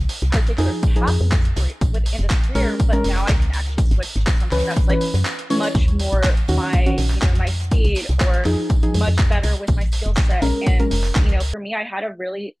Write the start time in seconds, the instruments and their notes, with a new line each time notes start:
0.09 snare, open hi-hat, tambourine
0.22 fm bass C2, snare, closed hi-hat
0.33 kick, snare, clap, closed hi-hat, tambourine
0.47 closed hi-hat
0.58 fm bass F2, synth stab F3 D#4 G#4, clap, open hi-hat, tambourine
0.83 kick, closed hi-hat, tambourine
0.96 synth stab F3 D#4 G#4, closed hi-hat
1.07 fm bass F2, open hi-hat, tambourine
1.21 fm bass F2
1.32 kick, snare, clap, closed hi-hat, tambourine
1.45 closed hi-hat
1.56 fm bass C2, snare, open hi-hat, tambourine
1.70 closed hi-hat
1.81 fm bass A#1, kick, closed hi-hat, tambourine
1.94 closed hi-hat
2.06 open hi-hat, tambourine
2.19 fm bass F1, snare, closed hi-hat
2.30 kick, snare, clap, closed hi-hat, tambourine
2.44 closed hi-hat
2.55 fm bass A#1, synth stab G#3 C#4 A#4, open hi-hat, tambourine
2.80 kick, closed hi-hat, tambourine
2.93 synth stab G#3 C#4 A#4, closed hi-hat
3.04 fm bass F1, snare, open hi-hat
3.17 clap, closed hi-hat
3.28 fm bass C#2, kick, snare, clap, closed hi-hat, tambourine
3.42 closed hi-hat
3.53 open hi-hat, tambourine
3.67 snare, closed hi-hat
3.78 kick, closed hi-hat, tambourine
3.91 fm bass G#1, snare, closed hi-hat
4.02 snare, open hi-hat, tambourine
4.16 fm bass G#1, snare, closed hi-hat
4.27 kick, snare, clap, closed hi-hat, tambourine
4.40 closed hi-hat
4.51 fm bass C#2, synth stab E3 C#4 B4, snare, clap, open hi-hat, tambourine
4.58 snare, tambourine
4.65 snare, closed hi-hat, tambourine
4.70 snare, tambourine
4.76 kick, snare, closed hi-hat, tambourine
4.89 synth stab E3 C#4 B4, closed hi-hat
5.01 open hi-hat, tambourine
5.14 fm bass F#2, snare, tambourine
5.25 snare, clap, closed hi-hat, tambourine
5.39 closed hi-hat
5.50 synth stab E3 C#4 C#5, open hi-hat, tambourine
5.63 snare, closed hi-hat, tambourine
5.75 fm bass D#2, kick, closed hi-hat
5.88 closed hi-hat
5.99 open hi-hat, tambourine
6.12 fm bass A#1, snare, closed hi-hat
6.24 kick, snare, clap, closed hi-hat, tambourine
6.37 closed hi-hat
6.48 fm bass D#2, synth stab D#3 C#4 F#4, open hi-hat, tambourine
6.73 kick, closed hi-hat, tambourine
6.86 synth stab D#3 C#4 F#4, closed hi-hat
6.98 fm bass A#1, snare, open hi-hat
7.10 clap, closed hi-hat
7.22 fm bass F2, kick, snare, clap, closed hi-hat, tambourine
7.35 closed hi-hat
7.47 open hi-hat, tambourine
7.60 snare, closed hi-hat
7.71 kick, closed hi-hat, tambourine
7.84 fm bass C2, snare, closed hi-hat
7.95 snare, open hi-hat, tambourine
8.09 fm bass C2, snare, closed hi-hat
8.20 kick, snare, clap, closed hi-hat, tambourine
8.34 closed hi-hat
8.45 fm bass F2, synth stab F3 D#4 G#4, clap, open hi-hat, tambourine
8.70 kick, closed hi-hat, tambourine
8.83 synth stab F3 D#4 G#4, closed hi-hat
8.94 fm bass F2, open hi-hat, tambourine
9.08 fm bass F2
9.19 kick, snare, clap, closed hi-hat, tambourine
9.32 closed hi-hat
9.43 fm bass C2, snare, open hi-hat, tambourine
9.57 closed hi-hat
9.67 fm bass A#1, kick, closed hi-hat, tambourine
9.81 closed hi-hat
9.92 open hi-hat, tambourine
10.06 fm bass F1, snare, closed hi-hat
10.17 kick, snare, clap, closed hi-hat, tambourine
10.30 closed hi-hat
10.42 fm bass A#1, synth stab G#3 C#4 A#4, open hi-hat, tambourine
10.67 kick, closed hi-hat, tambourine
10.79 synth stab G#3 C#4 A#4, closed hi-hat
10.91 fm bass F1, snare, open hi-hat
11.04 clap, closed hi-hat
11.15 fm bass C#2, kick, snare, clap, closed hi-hat, tambourine
11.29 closed hi-hat
11.40 open hi-hat, tambourine